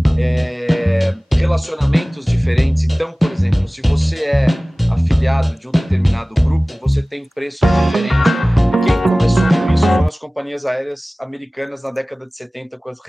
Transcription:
<<
  \new Staff \with { instrumentName = "Clean electric guitar" } { \time 4/4 \key ees \dorian \tempo 4 = 95 r1 | r1 | r1 | <des' ges' bes'>16 r8 <des' ges' bes'>16 <des' ges' c''>16 r8 <des' ges' bes'>16 <des' ges' bes'>16 r8 <des' ges' c''>16 r8 <des' ges' c''>16 r16 | }
  \new Staff \with { instrumentName = "Tine electric piano" } { \time 4/4 \key ees \dorian r1 | r1 | r1 | <ges bes des' f'>16 r16 f'16 r8. <ges bes des' f'>16 <ges bes des' f'>16 des'16 <ges bes des' f'>8 r16 <ges bes des' f'>8. r16 | }
  \new Staff \with { instrumentName = "Clean electric guitar" } { \clef bass \time 4/4 \key ees \dorian r1 | r1 | r1 | ges16 r16 aes16 r16 bes16 r8 bes16 r16 ges16 r16 ges16 r8 aes16 r16 | }
  \new Staff \with { instrumentName = "Fingered electric bass" } { \clef bass \time 4/4 \key ees \dorian ees,8. r8 ges,8 r16 ees,8 r16 des,16 r8 bes,,16 fes,16 | ees,8. r8 ges,8 r16 ees,8 r16 des,16 r8 bes,,16 fes,16 | ees,8. r8 ges,8 r16 ees,8 r16 des,16 r4 | ees,8 r16 des,16 r16 bes,,8 r8. bes,,8 r16 ees,16 f,16 fes,16 | }
  \new DrumStaff \with { instrumentName = "Drums" } \drummode { \time 4/4 <hh bd>8 hh8 <hh sn>8 hh8 <hh bd>8 hh16 hh16 <hh sn>8 hh8 | <hh bd>8 hh8 <hh sn>8 <hh bd>8 <hh bd>16 hh16 hh8 <hh sn>8 hh8 | <hh bd>8 hh8 <hh sn>8 <hh bd>8 <hh bd>8 hh8 r4 | <cymc bd>8 hh8 <hc hh sn>8 <hh bd>8 <hh bd>8 hh16 hh16 <hc hh sn>8 hh8 | }
>>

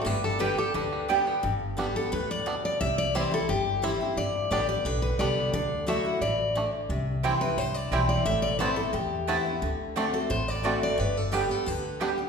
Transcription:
<<
  \new Staff \with { instrumentName = "Steel-string acoustic guitar" } { \time 4/4 \key g \major \tempo 4 = 176 b'8 a'8 b'8 a'8 b'4 r4 | r4. a'8 b'8 d''4 d''8 | e''8 d''8 c''8 a'8 g'4 e''4 | d''4 d''8 d''8 b'8 b'8 d''4 |
d''4 e''4 d''4. r8 | r4. b'8 c''8 d''4 d''8 | e''8 d''8 c''8 a'8 g'4. r8 | r4. a'8 c''8 d''4 d''8 |
b'8 a'8 b'8 a'8 b'4 r4 | }
  \new Staff \with { instrumentName = "Mandolin" } { \time 4/4 \key g \major r4 <b g' d'' g''>16 r4. r16 <b g' d'' g''>16 r8. | r1 | r1 | r1 |
r1 | r4 <c' e' c'' g''>16 r4. r16 <c' e' c'' g''>16 r8. | r4 <b e' c'' a''>16 r4. r16 <b e' c'' a''>16 r8. | r4 <c' fis' d'' a''>16 r4. r16 <c' fis' d'' a''>16 r8. |
r4 <b g' d'' g''>16 r4. r16 <b g' d'' g''>16 r8. | }
  \new Staff \with { instrumentName = "Five-string banjo" } { \time 4/4 \key g \major g8 d'8 g8 g'8 d'8 g8 b8 g8 | r4 <g b d'>8 r4. <g b d'>8 r8 | r4 <g c' e'>8 r4. <g c' e'>8 r8 | r4 <g b d'>8 r4. <g b d'>8 r8 |
r4 <a d'>8 r4. <a d'>8 r8 | r4 <g c' e'>8 r4. <g c' e'>8 r8 | r4 <a b e'>8 r4. <a b e'>8 r8 | r4 <a c' d'>8 r4. <a c' d'>8 r8 |
r4 <g b d'>8 r4. <g b d'>8 r8 | }
  \new Staff \with { instrumentName = "Steel-string acoustic guitar" } { \time 4/4 \key g \major << { r4 <d g b g'>8 <b g'>8 r4 <d g b g'>8 <b g'>8 | r4 <d g b g'>8 <b g'>8 r2 | r4 <e g c' e'>8 <c' e'>8 r4 <e g c' e'>8 <c' e'>8 | r4 <d g b g'>8 <b g'>8 r4 <d g b g'>4 |
r4 <fis a e' fis'>8 <e' fis'>8 r2 | r4 <e g c' e'>8 <c' e'>8 r4 <e g c' e'>4 | r4 <e b c' e'>8 <b e'>8 r4 <e b c' e'>8 <b e'>8 | r4 <d a c' fis'>8 <c' fis'>8 r4 <d a c' fis'>4 |
r4 <d g b g'>8 <b g'>8 r4 <d g b g'>8 <b g'>8 | } \\ { g,2 d2 | g,2 a,4 b,4 | c2 g,2 | g,2 d2 |
d2 e4 d4 | c2 g,2 | a,2 e,2 | d2 a,2 |
g,2 d2 | } >> }
  \new Staff \with { instrumentName = "Upright bass" } { \clef bass \time 4/4 \key g \major g,,2 d,2 | g,,2 d,2 | c,2 g,,2 | g,,4 a,,4 b,,4 c,4 |
d,2 a,,2 | c,2 c,4 b,,4 | a,,2 e,2 | d,2 a,,2 |
g,,2 d,2 | }
>>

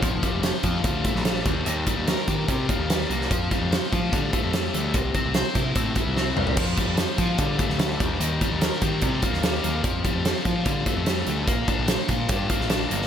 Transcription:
<<
  \new Staff \with { instrumentName = "Overdriven electric guitar" } { \time 4/4 \key f \major \tempo 4 = 147 f8 g8 c''8 f'8 g8 a8 g8 ees8 | ees8 g8 bes'8 g'8 g8 bes8 g8 bes8 | f8 g8 c''8 f'8 g8 a8 g8 a8 | c8 c'8 c''8 e'8 c'8 g8 c'8 g8 |
f8 g8 c''8 f'8 g8 a8 g8 ees8 | ees8 g8 bes'8 g'8 g8 bes8 g8 bes8 | f8 g8 c''8 f'8 g8 a8 g8 a8 | bes8 d'8 c''8 f'8 d'8 bes8 d'8 bes8 | }
  \new Staff \with { instrumentName = "Picked electric bass" } { \clef bass \time 4/4 \key f \major f,,8 r16 f,,8 r16 f,8 d,8 r16 bes,,8. ees,8 | ees,8 r16 ees,8 r16 ees8 c8 r16 ees,8. c,8 | f,8 r16 f,8 r16 f8 d8 r16 f,8. d,8 | c,8 r16 c,8 r16 c8 a,8 r16 c,8. c,8 |
f,8 r16 f,8 r16 f8 d8 r16 d,8. ees,8 | ees,8 r16 ees,8 r16 ees8 c8 r16 ees,8. ees,8 | f,8 r16 f,8 r16 f8 d8 r16 f,8. d,8 | bes,,8 r16 bes,,8 r16 bes,8 g,8 r16 bes,,8. g,,8 | }
  \new DrumStaff \with { instrumentName = "Drums" } \drummode { \time 4/4 <hh bd>8 <hh bd>8 <hh sn>8 <hh bd>8 <hh bd>8 <hh bd>16 sn16 <hh sn>8 <hh bd>8 | hh8 <hh bd>8 <hh sn>8 <hh bd>8 <hh bd>8 <hh bd>8 <hh sn>8 hh16 sn16 | <hh bd>8 <hh bd>8 <hh sn>8 <hh bd>8 <hh bd>8 <hh bd>8 <hh sn>8 hh8 | <hh bd>8 <hh bd>8 <hh sn>8 <hh bd>8 <hh bd>8 <hh bd>8 sn8 toml16 tomfh16 |
<cymc bd>8 <hh bd>8 <hh sn>8 <hh bd>8 <hh bd>8 <hh bd>16 sn16 <hh sn>8 <hh bd>8 | hh8 <hh bd>8 <hh sn>8 <hh bd>8 <hh bd>8 <hh bd>16 sn16 <hh sn>8 hh8 | <hh bd>8 <hh bd>8 <hh sn>8 <hh bd>8 <hh bd>8 <hh bd>8 <hh sn>8 hh8 | <hh bd>8 <hh bd>8 <hh sn>8 <hh bd>8 <hh bd>8 <hh bd>16 sn16 <hh sn>8 hh16 sn16 | }
>>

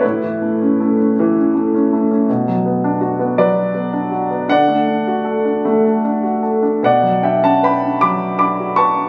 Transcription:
\new Staff \with { instrumentName = "Upright piano" } { \time 6/8 \key b \minor \tempo 4. = 53 << { <e' b'>4. r4. | r4. <b' d''>4. | <d'' fis''>2 r4 | <d'' fis''>8 <e'' g''>16 <fis'' a''>16 <g'' b''>8 <b'' d'''>8 <b'' d'''>8 <a'' cis'''>8 | } \\ { a,16 e16 a16 cis'16 a16 cis'16 e16 cis'16 a16 cis'16 a16 cis'16 | b,16 fis16 b16 d'16 fis'16 b16 fis16 fis'16 b16 d'16 fis'16 b16 | d16 a16 d'16 fis'16 a'16 d'16 a16 a'16 d'16 fis'16 a'16 d'16 | b,16 fis16 d'16 cis'16 b'16 d'16 fis8 d'16 fis'16 b'16 d'16 | } >> }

